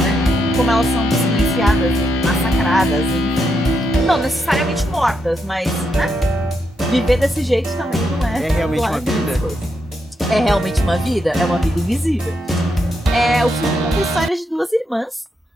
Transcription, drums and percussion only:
0.26 kick medium
0.26 closed hi-hat medium
0.54 closed hi-hat medium
0.83 closed hi-hat medium
1.11 snare loud
1.11 closed hi-hat medium
1.39 kick medium
1.39 closed hi-hat medium
1.67 kick loud
1.67 closed hi-hat medium
1.95 closed hi-hat medium
2.23 snare loud
2.23 closed hi-hat medium
2.52 kick medium
2.52 closed hi-hat medium
2.80 closed hi-hat medium
3.09 closed hi-hat medium
3.36 snare medium
3.36 closed hi-hat medium
3.65 kick medium
3.65 closed hi-hat medium
3.94 kick medium
3.94 crash medium
4.10 snare soft
4.22 closed hi-hat medium
4.37 closed hi-hat soft
4.51 snare medium
4.51 closed hi-hat soft
4.80 kick medium
4.80 closed hi-hat medium
4.94 closed hi-hat soft
5.08 closed hi-hat soft
5.37 closed hi-hat soft
5.65 snare loud
5.65 closed hi-hat medium
5.94 kick medium
5.94 closed hi-hat medium
6.08 closed hi-hat soft
6.22 kick medium
6.22 closed hi-hat medium
6.51 closed hi-hat medium
6.79 snare medium
6.79 closed hi-hat medium
7.08 kick medium
7.08 closed hi-hat medium
7.22 closed hi-hat medium
7.36 closed hi-hat medium
7.65 closed hi-hat soft
7.93 snare loud
7.93 closed hi-hat medium
8.21 kick medium
8.21 closed hi-hat medium
8.35 closed hi-hat medium
8.49 kick medium
8.49 closed hi-hat medium
8.79 closed hi-hat medium
8.93 closed hi-hat soft
9.06 snare medium
9.06 closed hi-hat soft
9.35 kick medium
9.35 closed hi-hat soft
9.49 closed hi-hat medium
9.63 closed hi-hat soft
9.92 closed hi-hat medium
10.20 snare loud
10.20 closed hi-hat medium
10.48 kick medium
10.48 closed hi-hat soft
10.63 closed hi-hat soft
10.77 kick loud
10.77 closed hi-hat medium
10.93 snare soft
11.06 closed hi-hat soft
11.34 snare medium
11.34 closed hi-hat soft
11.63 kick medium
11.63 closed hi-hat medium
11.77 closed hi-hat medium
11.92 closed hi-hat medium
12.20 closed hi-hat soft
12.48 snare medium
12.48 closed hi-hat medium
12.77 kick medium
12.77 closed hi-hat medium
12.91 closed hi-hat medium
13.06 kick loud
13.06 closed hi-hat medium
13.34 closed hi-hat medium
13.48 closed hi-hat soft
13.63 snare medium
13.63 closed hi-hat medium
13.91 kick medium
13.91 closed hi-hat medium
14.06 closed hi-hat medium
14.20 closed hi-hat soft

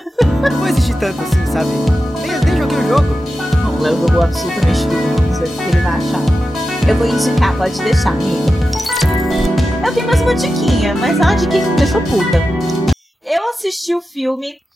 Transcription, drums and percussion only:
0.22 kick loud
0.50 open hi-hat medium
0.77 kick loud
1.04 open hi-hat medium
1.32 kick medium
1.60 open hi-hat loud
1.87 kick loud
2.16 open hi-hat loud
2.43 kick loud
2.70 open hi-hat medium
2.98 kick loud
3.26 open hi-hat loud
3.53 kick loud
3.80 open hi-hat medium
4.08 kick loud
4.22 kick medium
4.35 open hi-hat loud
4.63 kick loud
4.90 open hi-hat loud
5.18 kick loud
5.45 open hi-hat loud
5.73 kick loud
6.00 open hi-hat loud
6.28 kick loud
6.55 open hi-hat loud
6.83 kick loud
7.11 open hi-hat loud
7.38 kick loud
7.66 open hi-hat medium
7.93 kick loud
8.20 open hi-hat loud
8.48 kick loud
8.62 kick medium
8.75 open hi-hat loud
9.03 kick loud
9.03 closed hi-hat medium
9.30 open hi-hat medium
9.44 closed hi-hat medium
9.58 kick loud
9.58 snare loud
9.58 closed hi-hat medium
9.86 open hi-hat loud
10.00 closed hi-hat medium
10.13 kick loud
10.13 closed hi-hat medium
10.40 open hi-hat loud
10.55 closed hi-hat medium
10.68 kick loud
10.68 snare loud
10.68 closed hi-hat medium
10.96 open hi-hat loud
11.09 closed hi-hat medium
11.23 kick loud
11.23 closed hi-hat medium
11.51 open hi-hat loud
11.64 closed hi-hat medium
11.78 kick loud
11.78 snare medium
11.78 closed hi-hat medium
12.05 open hi-hat loud
12.20 closed hi-hat medium
12.33 kick loud
12.33 closed hi-hat medium
12.61 open hi-hat loud
12.75 closed hi-hat medium
12.88 kick loud
12.88 snare loud
12.88 closed hi-hat medium

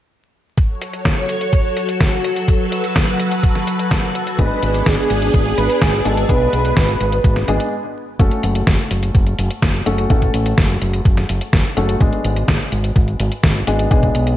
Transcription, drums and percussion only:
0.57 kick loud
0.57 closed hi-hat medium
0.81 closed hi-hat medium
0.93 closed hi-hat soft
1.05 kick loud
1.05 snare loud
1.05 closed hi-hat medium
1.29 closed hi-hat medium
1.41 closed hi-hat soft
1.53 kick loud
1.53 closed hi-hat medium
1.77 closed hi-hat medium
1.89 closed hi-hat soft
2.00 kick loud
2.00 snare loud
2.00 closed hi-hat medium
2.24 closed hi-hat medium
2.36 closed hi-hat soft
2.48 kick loud
2.48 closed hi-hat medium
2.72 closed hi-hat medium
2.84 closed hi-hat soft
2.96 kick loud
2.96 snare loud
2.96 closed hi-hat medium
3.08 closed hi-hat soft
3.20 closed hi-hat medium
3.32 closed hi-hat soft
3.43 kick loud
3.43 closed hi-hat medium
3.55 snare soft
3.67 closed hi-hat medium
3.79 closed hi-hat soft
3.91 kick loud
3.91 snare loud
3.91 closed hi-hat medium
4.15 closed hi-hat medium
4.27 closed hi-hat soft
4.39 kick loud
4.39 closed hi-hat medium
4.63 closed hi-hat medium
4.74 closed hi-hat soft
4.86 kick loud
4.86 snare loud
4.86 closed hi-hat medium
5.10 closed hi-hat medium
5.22 closed hi-hat soft
5.34 kick loud
5.34 closed hi-hat medium
5.58 closed hi-hat medium
5.70 closed hi-hat soft
5.82 kick loud
5.82 snare loud
5.82 closed hi-hat medium
6.05 closed hi-hat medium
6.17 closed hi-hat soft
6.29 kick loud
6.29 closed hi-hat medium
6.53 closed hi-hat medium
6.65 closed hi-hat soft
6.77 kick loud
6.77 snare loud
6.77 closed hi-hat medium
6.89 closed hi-hat soft
7.01 closed hi-hat medium
7.12 closed hi-hat soft
7.24 kick loud
7.24 closed hi-hat medium
7.36 snare soft
7.48 closed hi-hat medium
7.60 closed hi-hat soft
8.19 kick loud
8.19 closed hi-hat medium
8.31 closed hi-hat soft
8.43 closed hi-hat medium
8.55 closed hi-hat medium
8.67 kick loud
8.67 snare loud
8.67 closed hi-hat medium
8.79 closed hi-hat soft
8.91 closed hi-hat medium
9.03 closed hi-hat medium
9.15 kick loud
9.15 closed hi-hat medium
9.27 closed hi-hat soft
9.39 closed hi-hat medium
9.50 closed hi-hat medium
9.62 kick loud
9.62 snare loud
9.62 closed hi-hat medium
9.74 closed hi-hat soft
9.86 closed hi-hat medium
9.98 closed hi-hat medium
10.10 kick loud
10.10 closed hi-hat soft
10.22 kick medium
10.22 closed hi-hat soft
10.34 closed hi-hat medium
10.46 closed hi-hat medium
10.58 kick loud
10.58 snare loud
10.58 closed hi-hat medium
10.70 closed hi-hat soft
10.82 closed hi-hat medium
10.94 closed hi-hat medium
11.05 kick loud
11.05 closed hi-hat soft
11.17 snare soft
11.17 closed hi-hat soft
11.29 closed hi-hat medium
11.41 closed hi-hat medium
11.53 kick loud
11.53 snare loud
11.53 closed hi-hat medium
11.65 closed hi-hat soft
11.77 closed hi-hat medium
11.89 closed hi-hat medium
12.01 kick loud
12.01 closed hi-hat soft
12.13 closed hi-hat soft
12.25 closed hi-hat medium
12.36 closed hi-hat soft
12.48 kick loud
12.48 snare loud
12.48 closed hi-hat soft
12.60 closed hi-hat soft
12.72 closed hi-hat medium
12.84 closed hi-hat medium
12.96 kick loud
12.96 closed hi-hat soft
13.08 closed hi-hat soft
13.20 closed hi-hat medium
13.32 closed hi-hat soft
13.43 kick loud
13.43 snare loud
13.43 closed hi-hat soft
13.55 closed hi-hat soft
13.67 closed hi-hat medium
13.79 closed hi-hat soft
13.91 kick loud
13.91 closed hi-hat soft
14.03 kick medium
14.03 closed hi-hat soft
14.15 closed hi-hat medium
14.27 closed hi-hat soft

